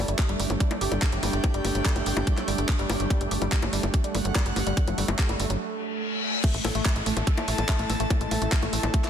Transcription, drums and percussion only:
0.08 closed hi-hat soft
0.19 kick loud
0.19 clap loud
0.19 closed hi-hat medium
0.19 high bongo soft
0.29 closed hi-hat soft
0.40 open hi-hat loud
0.50 closed hi-hat soft
0.50 high bongo soft
0.60 kick loud
0.60 closed hi-hat medium
0.71 closed hi-hat soft
0.71 high bongo medium
0.81 open hi-hat loud
0.92 closed hi-hat medium
0.92 high bongo soft
1.02 kick loud
1.02 clap loud
1.02 closed hi-hat medium
1.12 closed hi-hat medium
1.23 open hi-hat loud
1.23 high bongo soft
1.33 closed hi-hat soft
1.44 kick loud
1.44 closed hi-hat medium
1.44 high bongo medium
1.54 closed hi-hat medium
1.65 open hi-hat loud
1.65 high bongo soft
1.75 closed hi-hat medium
1.85 kick loud
1.85 clap loud
1.85 closed hi-hat medium
1.96 closed hi-hat medium
1.96 high bongo soft
2.06 open hi-hat loud
2.17 closed hi-hat medium
2.17 high bongo medium
2.27 kick loud
2.27 closed hi-hat medium
2.38 clap soft
2.38 closed hi-hat soft
2.38 high bongo soft
2.48 open hi-hat loud
2.58 closed hi-hat medium
2.69 kick loud
2.69 clap loud
2.69 closed hi-hat medium
2.69 high bongo soft
2.79 closed hi-hat soft
2.90 open hi-hat loud
2.90 high bongo medium
3.00 closed hi-hat medium
3.10 kick loud
3.10 closed hi-hat loud
3.10 high bongo soft
3.21 closed hi-hat medium
3.31 open hi-hat loud
3.42 closed hi-hat medium
3.42 high bongo soft
3.52 kick loud
3.52 clap loud
3.52 closed hi-hat loud
3.62 closed hi-hat medium
3.62 high bongo medium
3.73 open hi-hat loud
3.83 closed hi-hat medium
3.83 high bongo soft
3.94 kick loud
3.94 closed hi-hat medium
4.04 closed hi-hat medium
4.15 open hi-hat loud
4.15 high bongo soft
4.25 closed hi-hat medium
4.35 kick loud
4.35 clap loud
4.35 closed hi-hat loud
4.35 high bongo medium
4.46 closed hi-hat medium
4.56 open hi-hat loud
4.56 high bongo soft
4.67 closed hi-hat medium
4.77 kick loud
4.77 closed hi-hat loud
4.88 closed hi-hat medium
4.88 high bongo soft
4.98 open hi-hat loud
5.08 closed hi-hat medium
5.08 high bongo medium
5.19 kick loud
5.19 clap loud
5.19 closed hi-hat loud
5.29 closed hi-hat medium
5.29 high bongo soft
5.40 open hi-hat loud
5.50 closed hi-hat medium
6.44 kick loud
6.44 closed hi-hat loud
6.44 crash loud
6.44 high bongo soft
6.54 closed hi-hat medium
6.65 open hi-hat loud
6.65 high bongo medium
6.75 closed hi-hat medium
6.85 kick loud
6.85 clap loud
6.85 closed hi-hat medium
6.85 high bongo soft
6.96 closed hi-hat medium
7.06 open hi-hat loud
7.17 closed hi-hat medium
7.17 high bongo soft
7.27 kick loud
7.27 closed hi-hat medium
7.38 closed hi-hat medium
7.38 high bongo medium
7.48 open hi-hat loud
7.58 closed hi-hat medium
7.58 high bongo soft
7.69 kick loud
7.69 clap loud
7.69 closed hi-hat loud
7.79 closed hi-hat medium
7.90 open hi-hat loud
7.90 high bongo soft
8.00 closed hi-hat medium
8.10 kick loud
8.10 closed hi-hat loud
8.10 high bongo medium
8.21 closed hi-hat medium
8.31 open hi-hat loud
8.31 high bongo soft
8.42 closed hi-hat medium
8.52 kick loud
8.52 clap loud
8.52 closed hi-hat medium
8.63 closed hi-hat medium
8.63 high bongo soft
8.73 open hi-hat loud
8.83 closed hi-hat medium
8.83 high bongo medium
8.94 kick loud
8.94 closed hi-hat medium
9.04 clap soft
9.04 closed hi-hat medium
9.04 high bongo soft

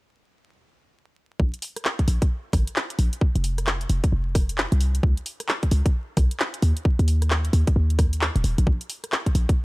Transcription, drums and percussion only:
1.40 kick loud
1.54 closed hi-hat soft
1.62 open hi-hat loud
1.76 cross-stick soft
1.76 closed hi-hat medium
1.85 clap loud
1.99 kick medium
1.99 closed hi-hat soft
2.08 open hi-hat loud
2.22 kick loud
2.22 closed hi-hat medium
2.53 kick loud
2.53 cross-stick medium
2.53 open hi-hat loud
2.67 closed hi-hat medium
2.76 clap loud
2.90 closed hi-hat soft
2.99 open hi-hat loud
3.13 closed hi-hat medium
3.21 kick loud
3.36 closed hi-hat soft
3.44 open hi-hat loud
3.58 cross-stick soft
3.58 closed hi-hat medium
3.67 clap loud
3.81 closed hi-hat soft
3.90 open hi-hat loud
4.04 kick loud
4.04 closed hi-hat medium
4.35 kick loud
4.35 cross-stick medium
4.35 open hi-hat loud
4.49 closed hi-hat medium
4.58 clap loud
4.72 closed hi-hat soft
4.81 open hi-hat loud
4.95 closed hi-hat medium
5.03 kick loud
5.17 closed hi-hat soft
5.26 open hi-hat loud
5.40 cross-stick soft
5.40 closed hi-hat medium
5.49 clap loud
5.63 kick medium
5.63 closed hi-hat soft
5.71 open hi-hat loud
5.86 kick loud
5.86 closed hi-hat medium
6.17 kick loud
6.17 cross-stick medium
6.17 open hi-hat loud
6.31 closed hi-hat medium
6.40 clap loud
6.54 closed hi-hat soft
6.62 open hi-hat loud
6.77 closed hi-hat medium
6.85 kick loud
6.99 closed hi-hat soft
7.08 open hi-hat loud
7.22 cross-stick soft
7.22 closed hi-hat medium
7.31 clap loud
7.45 closed hi-hat soft
7.53 open hi-hat loud
7.67 kick loud
7.67 closed hi-hat medium
7.90 closed hi-hat soft
7.99 kick loud
7.99 cross-stick medium
7.99 open hi-hat loud
8.13 closed hi-hat medium
8.21 clap loud
8.36 closed hi-hat soft
8.44 open hi-hat loud
8.58 closed hi-hat medium
8.67 kick loud
8.81 closed hi-hat medium
8.90 open hi-hat loud
9.04 cross-stick soft
9.04 closed hi-hat medium
9.12 clap loud
9.26 kick medium
9.26 closed hi-hat soft
9.35 open hi-hat loud
9.49 kick loud
9.49 closed hi-hat medium

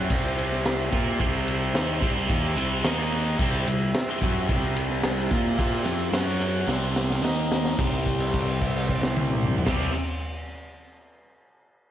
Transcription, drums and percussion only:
0.10 kick loud
0.10 ride loud
0.38 ride medium
0.52 snare soft
0.66 snare loud
0.66 ride medium
0.93 kick loud
0.93 ride medium
1.20 kick loud
1.20 ride loud
1.48 ride medium
1.75 snare loud
1.75 ride loud
2.02 kick loud
2.02 ride medium
2.30 kick loud
2.30 ride medium
2.58 ride medium
2.84 snare loud
2.84 ride loud
3.12 ride medium
3.39 kick loud
3.39 ride loud
3.67 ride medium
3.95 snare loud
3.95 ride loud
4.22 kick loud
4.22 ride medium
4.49 kick loud
4.49 ride medium
4.76 ride medium
4.90 snare soft
5.03 snare loud
5.03 ride loud
5.31 kick loud
5.31 ride medium
5.59 kick loud
5.59 ride loud
5.85 snare soft
5.85 ride medium
6.13 snare loud
6.13 ride loud
6.41 ride medium
6.69 snare medium
6.96 snare medium
7.10 snare medium
7.25 snare medium
7.52 snare loud
7.65 snare medium
7.79 kick loud
7.79 crash medium
8.06 kick medium
8.06 crash soft
8.20 crash medium
8.34 kick medium
8.34 crash medium
8.48 crash soft
8.62 kick medium
8.62 crash medium
8.76 crash medium
8.89 kick medium
8.89 crash medium
9.03 snare loud
9.17 high tom loud
9.30 mid tom loud
9.44 mid tom loud
9.58 floor tom loud
9.66 kick loud
9.66 snare loud
9.66 crash loud

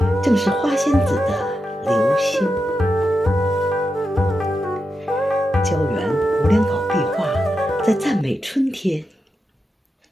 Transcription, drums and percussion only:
0.01 tabla tin loud
0.01 tabla ge medium
0.47 tabla na medium
0.70 tabla na medium
0.94 tabla tin medium
0.94 tabla ge medium
1.17 tabla na medium
1.29 tabla ke medium
1.40 tabla tin medium
1.64 tabla na medium
1.87 tabla tin medium
2.10 tabla na medium
2.34 tabla te medium
2.46 tabla te medium
2.57 tabla ke medium
2.69 tabla te medium
2.80 tabla na medium
2.80 tabla ge medium
3.03 tabla te medium
3.26 tabla tin loud
3.26 tabla ge medium
3.72 tabla na medium
4.17 tabla tin medium
4.17 tabla ge medium
4.40 tabla na medium
4.63 tabla tin medium
5.08 tabla tin medium
5.31 tabla na medium
5.54 tabla na medium
5.54 tabla ge medium
5.76 tabla ge medium
5.98 tabla te medium
6.10 tabla te medium
6.22 tabla ke medium
6.33 tabla te medium
6.44 tabla tin loud
6.44 tabla ge medium
6.90 tabla na medium
7.35 tabla tin medium
7.35 tabla ge medium
7.57 tabla na medium
7.69 tabla ke medium
7.80 tabla tin medium
8.03 tabla na medium

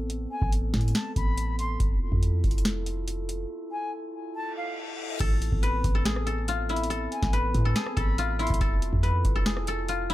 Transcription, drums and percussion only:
0.10 closed hi-hat medium
0.42 kick medium
0.52 closed hi-hat medium
0.74 kick loud
0.74 snare medium
0.74 closed hi-hat soft
0.81 closed hi-hat medium
0.88 closed hi-hat medium
0.95 snare loud
0.95 closed hi-hat medium
1.16 kick medium
1.16 closed hi-hat medium
1.38 closed hi-hat medium
1.59 closed hi-hat medium
1.80 kick loud
1.80 closed hi-hat medium
2.12 kick medium
2.23 closed hi-hat medium
2.44 kick loud
2.44 closed hi-hat soft
2.51 closed hi-hat medium
2.58 closed hi-hat medium
2.65 snare loud
2.65 closed hi-hat medium
2.86 closed hi-hat medium
3.08 closed hi-hat loud
3.29 closed hi-hat medium
5.20 kick loud
5.20 closed hi-hat medium
5.20 crash loud
5.42 closed hi-hat medium
5.52 kick medium
5.63 closed hi-hat medium
5.84 kick loud
5.84 closed hi-hat medium
6.05 snare loud
6.05 closed hi-hat medium
6.16 cross-stick medium
6.27 closed hi-hat medium
6.48 closed hi-hat loud
6.69 closed hi-hat soft
6.76 closed hi-hat medium
6.84 closed hi-hat medium
6.91 closed hi-hat medium
7.12 closed hi-hat medium
7.23 kick medium
7.23 snare medium
7.33 closed hi-hat medium
7.54 kick loud
7.54 closed hi-hat medium
7.76 snare loud
7.76 closed hi-hat medium
7.86 cross-stick medium
7.97 kick loud
7.97 closed hi-hat medium
8.18 closed hi-hat loud
8.40 closed hi-hat soft
8.47 kick loud
8.47 closed hi-hat medium
8.54 closed hi-hat medium
8.61 kick loud
8.61 closed hi-hat medium
8.82 closed hi-hat medium
8.93 kick medium
9.03 closed hi-hat medium
9.25 kick loud
9.25 closed hi-hat medium
9.46 snare loud
9.46 closed hi-hat medium
9.57 cross-stick medium
9.67 closed hi-hat medium
9.88 closed hi-hat loud
10.10 closed hi-hat medium

